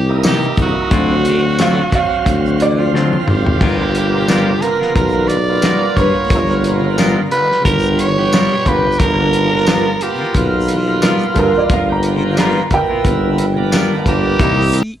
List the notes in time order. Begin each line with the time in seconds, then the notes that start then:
Already playing: C2 G4
0.09 A#3 D#4 E4
0.23 C3 E3 A#3 D#4, snare, closed hi-hat, tambourine
0.28 G4
0.57 C2, kick, closed hi-hat
0.62 F#4
0.91 D2 D3 F#3 C4 F4, kick, closed hi-hat
1.10 F#3 C4 F5
1.25 closed hi-hat
1.58 D3 F#3 C4 F4 F5, snare, closed hi-hat, tambourine
1.92 F#3 C4 F5, kick, closed hi-hat
2.26 D2, kick, closed hi-hat
2.60 D5, closed hi-hat
2.78 F3 C4 F4
2.94 D3 F#3 C4 F4, snare
3.13 high tom
3.27 G#1 G4, mid tom
3.46 floor tom
3.61 G1 G3 B3 F4 A#4, kick, crash
3.79 A#3 B3 F4
3.95 F4 A#4, closed hi-hat
4.28 G3 B3 F4 A#4, snare, closed hi-hat, tambourine
4.62 A#3 B3 F4 A#4, closed hi-hat
4.80 B3 F4 A#4, snare
4.95 B1 A#4, kick, closed hi-hat
5.28 D5, closed hi-hat
5.49 A#3 B3 F4
5.62 G3 B3 F4 A#4, snare, closed hi-hat, tambourine
5.96 G2 B3 F4 B4 C#5, kick, closed hi-hat
6.30 G1 B3 F4 A#4, kick, closed hi-hat
6.49 A#3 B3 F4
6.64 F4 A#4, closed hi-hat
6.98 G3 B3 F4 A#4, snare, closed hi-hat, tambourine
7.31 G3 B3 F4 B4, closed hi-hat
7.51 snare
7.65 G1 A#4, kick, closed hi-hat
7.99 C#5, closed hi-hat
8.18 G3 B3 G4
8.32 G3 B3 F4 A#4, snare, closed hi-hat, tambourine
8.66 G1 B3 F4 A#4 B4, kick, closed hi-hat
8.99 G1 B3 F4 A#4, kick, closed hi-hat
9.18 A#3 B3 D4
9.33 F4 A#4, closed hi-hat
9.66 G3 B3 F4 A#4, snare, closed hi-hat, tambourine
10.01 A#3 B3 F4 G4, closed hi-hat
10.19 B3 F4 A#4
10.34 B1 F4, kick, closed hi-hat
10.68 closed hi-hat
10.88 A#3 B3 F4
11.02 G3 B3 F4 A#4, snare, closed hi-hat, tambourine
11.34 G2 B3 F4 A4 A#4, kick, closed hi-hat
11.39 A#4
11.58 D5
11.70 G1 B3 F4 A#4 F5, kick, closed hi-hat
11.89 A#3 B3 G4 A#5
12.03 F4 A#4, closed hi-hat
12.37 G3 B3 F4 A#4 A#5, snare, closed hi-hat, tambourine
12.71 A#3 B3 E4 A#4 G5, kick, closed hi-hat
12.89 B3 F4 A#4
13.05 G1, kick, closed hi-hat
13.38 closed hi-hat
13.57 A#3 B3 D4
13.72 G3 B3 F4 A#4, snare, closed hi-hat, tambourine
14.05 G1 B3 F4 G4 A#4, kick, closed hi-hat
14.39 C2 C3 E3 A#3 D#4 E4 A#4, kick, closed hi-hat
14.57 A#3 D#4 E4
14.73 E3 A4, closed hi-hat